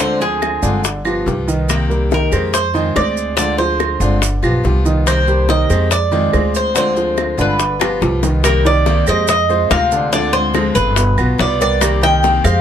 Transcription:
Already playing: D2
0.00 D3 G#3 C4 D4 F4 C5 D5
0.20 F3 F4 G#4, high bongo, maracas
0.42 high bongo, claves, maracas
0.62 G1 D3 G#3 C4 D4 F4 D5, high bongo, maracas
0.84 muted steel-string acoustic guitar stroke, high bongo, maracas
1.05 F3 B3 F4 G4, high bongo, claves, maracas
1.26 C2 F3 G3 B3 F4 G4, high bongo, low bongo, maracas
1.48 D#3 D#4 D#5, maracas
1.68 C3 D#3 A#3 C4 G4, high bongo, claves, maracas
1.90 G3 G4 A#4, high bongo, maracas
2.11 D#3 D#4 A#4 D#5, high bongo, maracas
2.32 F2 D#3 G#3 A#3 C4 G4 G#4 C5, high bongo, claves, maracas
2.53 C5, muted steel-string acoustic guitar stroke, high bongo, maracas
2.74 D#3 G#3 C4 D#4 F4 D#5, high bongo, maracas
2.96 D2 G#3 C4 F4 G#4 C5 D5, high bongo, low bongo, claves, maracas
3.17 maracas
3.37 D3 G#3 C4 D4 F4 D5, high bongo, maracas
3.58 F3 F4 G#4 C5, high bongo, maracas
3.80 high bongo, claves, maracas
4.00 G1 D3 G#3 C4 D4 F4 D5, high bongo, maracas
4.22 muted steel-string acoustic guitar stroke, high bongo, maracas
4.43 B1 F3 B3 F4 G4, high bongo, claves, maracas
4.64 C2 F3 G3 B3 F4 G4, high bongo, low bongo, maracas
4.85 D#3 D#4 D#5, maracas
5.06 C3 D#3 A#3 C4 G4 C5, high bongo, claves, maracas
5.27 G3 G4 A#4, high bongo, maracas
5.49 D#3 D#4 D#5, high bongo, maracas
5.70 F2 D#3 G#3 A#3 C4 G4 G#4 C5, high bongo, claves, maracas
5.91 D5, muted steel-string acoustic guitar stroke, high bongo, maracas
6.12 D#3 G#3 C4 D#4 F4 D#5, high bongo, maracas
6.33 D2 G#3 C4 F4 G#4 C5, high bongo, low bongo, claves, maracas
6.55 C5, maracas
6.75 D3 G#3 C4 D4 F4 C5 D5, high bongo, maracas
6.96 F3 F4 G#4, high bongo, maracas
7.17 high bongo, claves, maracas
7.37 G1 D3 G#3 C4 D4 F4 B4 D5, high bongo, maracas
7.59 muted steel-string acoustic guitar stroke, high bongo, maracas
7.79 F3 B3 F4 G4, high bongo, claves, maracas
8.01 C2 F3 G3 B3 F4 G4, high bongo, maracas
8.23 D#3 D#4 D#5, low bongo, maracas
8.43 C3 D#3 G3 A#3 C4 G4 A#4, high bongo, claves, maracas
8.65 D#3 A#3 C4 D#4 G4 D5, maracas
8.86 C3 D#3 A#3 C4 G4, high bongo, maracas
9.07 F2 G#3 A#3 C4 G4 G#4 C5 D#5, claves, maracas
9.28 D#5, muted steel-string acoustic guitar stroke, high bongo, maracas
9.49 G#3 C4 F4 G#4 C5, maracas
9.70 D2 C3 G#3 C4 F4 F5, high bongo, low bongo, claves, maracas
9.91 D3 D4 D5, maracas
10.12 D3 G#3 C4 D4 F4 D5, high bongo, maracas
10.33 G#3 C4 F4 C5, high bongo, maracas
10.54 D3 F3 G#3 C4 F4 G#4, high bongo, claves, maracas
10.75 G1 G#3 C4 F4 B4, high bongo, maracas
10.96 B2 B3 B4, muted steel-string acoustic guitar stroke, high bongo, maracas
11.17 B1 B2 B3 F4 B4, high bongo, claves, maracas
11.38 C2 G3 B3 F4 D5, high bongo, low bongo, maracas
11.60 G3 G4 A#4 D5, maracas
11.80 C3 D#3 G3 A#3 C4 G4 A#4, high bongo, claves, maracas
12.01 D#3 A#3 C4 D#4 G4 D#5 G5, maracas
12.23 C3 D#3 A#3 C4 G4, high bongo, maracas
12.44 F2 G#3 A#3 C4 G4 G#4 C5 F5, claves, maracas

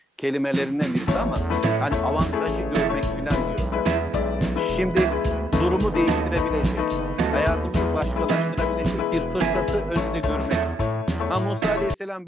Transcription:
0.54 snare
0.81 snare
0.95 snare
1.07 A1 E3 A3 C#4 E4 C#5, kick, snare, closed hi-hat
1.35 E2, kick, closed hi-hat
1.50 A3 E4 B4, snare
1.63 A2 E4 A4 C#5 E5, snare, closed hi-hat
1.91 E2 A3 E4 C#5, kick, closed hi-hat
2.19 kick, snare, closed hi-hat
2.33 A3 E4 G#4
2.47 A1, closed hi-hat
2.75 E1 E4 A4 C#5 E5, snare, closed hi-hat
2.89 A3 E4 C#5
3.03 D#1, kick, closed hi-hat
3.30 E1 E3 G#3 B3 E4 B4, kick, snare, closed hi-hat
3.58 B1, kick, closed hi-hat
3.72 G#3 E4 B4
3.85 E2 E4 G#4 B4 E5, snare, closed hi-hat
4.13 B1 G#3 E4 D5, kick, closed hi-hat
4.41 kick, snare, closed hi-hat
4.55 G#3 E4 B4
4.68 E1, closed hi-hat
4.97 C#2 E4 G#4 B4 E5, snare, closed hi-hat
5.11 G#3 E4 B4
5.24 D2, kick, closed hi-hat
5.51 D#2 D#3 A3 D#4 B4, kick, snare, closed hi-hat
5.80 F#1, kick, closed hi-hat
5.94 A3 D#4 B4
6.07 D#2 B3 F#4 A4 D#5, snare, closed hi-hat
6.35 A3 D#4 B4, kick, closed hi-hat
6.50 B1
6.63 kick, snare, closed hi-hat
6.77 A3 D#4 B4
6.90 F#1, closed hi-hat
7.18 D2 B3 F#4 A4 D#5, snare, closed hi-hat
7.32 A3 D#4 B4
7.46 D#2, kick, closed hi-hat
7.74 E2 E3 G#3 E4 B4, kick, snare, closed hi-hat
8.02 B1, kick, closed hi-hat
8.16 G#3 E4 B4
8.29 E3 E4 G#4 B4 E5, snare, closed hi-hat
8.58 B1 G#3 E4 B4, kick, closed hi-hat
8.85 kick, snare, closed hi-hat
8.98 G#3 E4 B4
9.12 E1, closed hi-hat
9.40 G1 E4 G#4 B4 E5 G#5, snare, closed hi-hat
9.53 G#3 E4 B4
9.68 G#1 E5, kick, closed hi-hat
9.96 A1 A3 E4 C#5, kick, snare, closed hi-hat
10.23 C#2 A3 E4 C#5, kick, closed hi-hat
10.39 snare
10.51 E2 E4 A4 C#5 E5, snare, closed hi-hat
10.79 A2 A3 E4 C#5, kick, closed hi-hat
11.08 E2, snare, closed hi-hat
11.19 A3 E4 C#5
11.34 A2, closed hi-hat
11.62 E1 E4 A4 C#5 E5, snare, closed hi-hat
11.75 A3 E4 C#5
11.90 D#1, kick, closed hi-hat

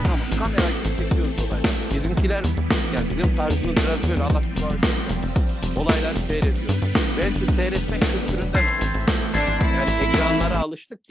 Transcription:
0.05 E3 A3 C4, kick, closed hi-hat, crash
0.18 closed hi-hat
0.32 A1, open hi-hat
0.45 A1, closed hi-hat
0.58 kick, snare, closed hi-hat
0.71 closed hi-hat
0.85 A1, open hi-hat
0.98 A1, closed hi-hat
1.11 kick, closed hi-hat
1.24 closed hi-hat
1.38 A1, open hi-hat
1.51 A1, closed hi-hat
1.64 kick, snare, closed hi-hat
1.78 closed hi-hat
1.91 A1, open hi-hat
2.04 A1, closed hi-hat
2.17 G3 B3, kick, closed hi-hat
2.31 closed hi-hat
2.44 E2, open hi-hat
2.57 E2, closed hi-hat
2.70 kick, snare, closed hi-hat
2.84 closed hi-hat
2.97 E1, open hi-hat
3.10 E1, closed hi-hat
3.24 kick, closed hi-hat
3.37 closed hi-hat
3.50 E2, open hi-hat
3.63 E1, closed hi-hat
3.77 kick, snare, closed hi-hat
3.90 closed hi-hat
4.03 E2, open hi-hat
4.16 E2, closed hi-hat
4.30 F3 C4, kick, closed hi-hat
4.43 closed hi-hat
4.56 F1, open hi-hat
4.70 F1, closed hi-hat
4.83 kick, snare, closed hi-hat
4.96 closed hi-hat
5.09 F1, open hi-hat
5.23 F1, closed hi-hat
5.36 kick, closed hi-hat
5.49 closed hi-hat
5.63 F1, open hi-hat
5.76 F1, closed hi-hat
5.89 kick, snare, closed hi-hat
6.02 closed hi-hat
6.16 F1, open hi-hat
6.29 F1, closed hi-hat
6.42 D3 G3 B3, kick, closed hi-hat
6.55 closed hi-hat
6.69 G2, open hi-hat
6.82 G2, closed hi-hat
6.95 kick, snare, closed hi-hat
7.09 closed hi-hat
7.22 G1, open hi-hat
7.35 G1, closed hi-hat
7.48 kick, closed hi-hat
7.62 closed hi-hat
7.75 F1, open hi-hat
7.88 F1, closed hi-hat
8.01 kick, snare, closed hi-hat
8.15 closed hi-hat
8.28 F1, open hi-hat
8.41 F1, closed hi-hat
8.54 A2 E3 A3 C4 E4 A4 C5, kick, closed hi-hat
8.68 closed hi-hat
8.81 A1, open hi-hat
8.94 A1, closed hi-hat
9.08 kick, snare, closed hi-hat
9.21 closed hi-hat
9.34 A1 A2 C4 D4 E4 A4 C5, open hi-hat
9.47 A1, closed hi-hat
9.61 E4, kick, closed hi-hat
9.74 closed hi-hat
9.87 A1, open hi-hat
10.01 A1, closed hi-hat
10.14 kick, snare, closed hi-hat
10.27 closed hi-hat
10.40 A1, open hi-hat
10.54 A1, closed hi-hat

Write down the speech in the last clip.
tamam kamera gibi çekiyoruz olayları. Bizimkiler yani bizim tarzımız biraz böyle Allah bizi bağışlasın. Olayları seyrediyoruz. Belki seyretme kültüründen oldu. Yani ekranlara alıştık